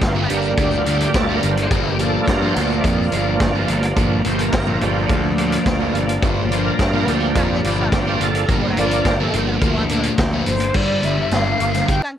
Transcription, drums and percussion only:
0.01 kick loud
0.01 snare loud
0.01 closed hi-hat medium
0.30 closed hi-hat medium
0.57 kick loud
0.57 closed hi-hat medium
0.86 closed hi-hat medium
1.00 closed hi-hat medium
1.14 kick loud
1.14 snare loud
1.14 closed hi-hat medium
1.43 closed hi-hat medium
1.57 closed hi-hat medium
1.71 kick loud
1.71 closed hi-hat medium
1.99 closed hi-hat medium
2.28 kick loud
2.28 snare loud
2.28 closed hi-hat medium
2.56 snare soft
2.56 closed hi-hat medium
2.84 kick loud
2.84 closed hi-hat medium
3.12 closed hi-hat medium
3.40 kick loud
3.40 snare loud
3.40 closed hi-hat medium
3.68 closed hi-hat medium
3.83 closed hi-hat medium
3.96 kick loud
3.96 closed hi-hat medium
4.24 closed hi-hat medium
4.39 closed hi-hat medium
4.52 kick loud
4.52 snare loud
4.52 closed hi-hat medium
4.81 closed hi-hat medium
5.09 kick loud
5.09 closed hi-hat medium
5.38 closed hi-hat medium
5.52 closed hi-hat medium
5.66 kick loud
5.66 snare loud
5.66 closed hi-hat medium
5.95 closed hi-hat medium
6.09 closed hi-hat medium
6.23 kick loud
6.23 closed hi-hat medium
6.52 closed hi-hat medium
6.79 kick loud
6.79 snare loud
6.79 closed hi-hat medium
7.08 closed hi-hat medium
7.35 kick loud
7.35 closed hi-hat medium
7.64 closed hi-hat medium
7.92 kick loud
7.92 snare loud
7.92 closed hi-hat medium
8.21 closed hi-hat medium
8.35 closed hi-hat medium
8.48 kick loud
8.48 closed hi-hat medium
8.77 closed hi-hat medium
8.91 closed hi-hat medium
9.05 kick loud
9.05 snare loud
9.05 closed hi-hat medium
9.33 closed hi-hat medium
9.61 kick loud
9.61 closed hi-hat medium
9.89 closed hi-hat medium
10.03 closed hi-hat medium
10.18 kick loud
10.18 snare loud
10.18 closed hi-hat medium
10.46 closed hi-hat medium
10.60 closed hi-hat medium
10.74 kick loud
10.74 crash loud
11.03 closed hi-hat medium
11.31 snare medium
11.31 closed hi-hat medium
11.60 closed hi-hat medium
11.74 snare soft
11.74 closed hi-hat medium
11.88 kick loud
11.88 closed hi-hat medium

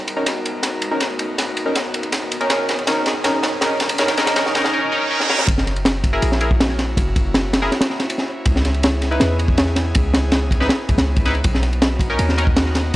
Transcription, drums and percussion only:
0.08 ride medium
0.26 snare soft
0.26 ride medium
0.46 ride medium
0.63 snare medium
0.63 ride medium
0.82 ride medium
1.00 snare medium
1.00 ride medium
1.19 ride medium
1.38 snare medium
1.38 ride medium
1.57 ride medium
1.75 snare medium
1.75 ride medium
1.94 ride medium
2.03 ride soft
2.12 snare medium
2.12 ride medium
2.32 ride medium
2.41 ride soft
2.50 snare medium
2.50 ride medium
2.69 snare medium
2.69 ride medium
2.79 ride soft
2.87 snare medium
2.87 ride medium
3.06 snare medium
3.06 ride medium
3.24 snare medium
3.24 ride medium
3.43 snare medium
3.43 ride medium
3.61 snare medium
3.61 ride medium
3.80 snare medium
3.80 ride medium
3.89 ride medium
3.98 snare medium
3.98 ride medium
4.08 snare medium
4.08 ride medium
4.17 snare loud
4.17 ride medium
4.27 snare medium
4.27 ride medium
4.36 snare medium
4.36 ride medium
4.46 snare medium
4.55 snare medium
4.55 ride medium
4.64 snare medium
5.20 snare medium
5.30 snare medium
5.38 snare medium
5.48 kick loud
5.48 ride medium
5.58 snare medium
5.66 snare soft
5.66 ride medium
5.76 ride soft
5.85 snare loud
5.85 ride loud
6.04 kick medium
6.04 ride medium
6.22 ride medium
6.32 snare soft
6.41 ride medium
6.51 kick loud
6.60 snare loud
6.60 ride medium
6.69 snare soft
6.79 snare medium
6.79 ride medium
6.97 kick loud
6.97 ride medium
7.16 kick loud
7.16 ride medium
7.34 snare loud
7.34 ride medium
7.53 snare loud
7.53 ride medium
7.62 snare soft
7.72 snare soft
7.72 ride medium
7.81 snare loud
7.81 ride medium
7.90 snare soft
8.00 snare medium
8.00 ride medium
8.10 ride medium
8.18 snare soft
8.46 kick loud
8.46 ride medium
8.56 snare medium
8.65 snare soft
8.65 ride medium
8.74 ride soft
8.83 snare loud
8.83 ride medium
9.02 snare soft
9.02 ride medium
9.12 ride soft
9.20 snare medium
9.20 ride medium
9.39 ride medium
9.48 kick medium
9.58 snare loud
9.58 ride medium
9.66 snare soft
9.76 snare medium
9.76 ride medium
9.95 kick loud
9.95 ride medium
10.14 snare loud
10.14 ride medium
10.32 snare medium
10.32 ride medium
10.51 kick medium
10.51 ride medium
10.61 snare soft
10.69 snare loud
10.69 ride medium
10.89 kick medium
10.89 ride medium
10.98 snare medium
10.98 ride medium
11.16 kick loud
11.16 ride medium
11.25 snare soft
11.25 ride medium
11.35 ride soft
11.44 kick loud
11.44 ride medium
11.54 snare medium
11.63 snare soft
11.63 ride medium
11.73 ride soft
11.82 snare loud
11.82 ride medium
11.99 kick loud
11.99 ride medium
12.19 ride medium
12.29 snare soft
12.38 ride medium
12.47 kick loud
12.56 snare loud
12.56 ride medium
12.66 snare soft
12.75 snare medium
12.75 ride medium

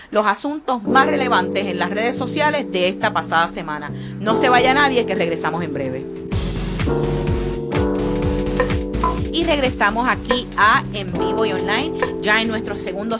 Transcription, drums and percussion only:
7.72 kick medium
7.72 closed hi-hat medium
7.95 closed hi-hat soft
8.15 closed hi-hat medium
8.39 closed hi-hat soft
8.57 cross-stick medium
8.57 closed hi-hat medium
8.81 closed hi-hat soft
9.01 kick medium
9.01 closed hi-hat soft
9.25 closed hi-hat soft
9.44 closed hi-hat medium
9.68 kick medium
9.68 closed hi-hat soft
9.86 closed hi-hat medium
10.09 closed hi-hat soft
10.30 cross-stick medium
10.30 closed hi-hat medium
10.52 closed hi-hat soft
10.71 closed hi-hat medium
10.95 closed hi-hat soft
11.15 kick loud
11.15 closed hi-hat medium
11.38 closed hi-hat soft
11.59 closed hi-hat medium
11.81 kick medium
11.81 closed hi-hat soft
11.99 cross-stick medium
11.99 closed hi-hat medium
12.24 closed hi-hat soft
12.44 closed hi-hat medium
12.66 kick medium
12.66 closed hi-hat soft
12.87 closed hi-hat medium
13.10 closed hi-hat soft

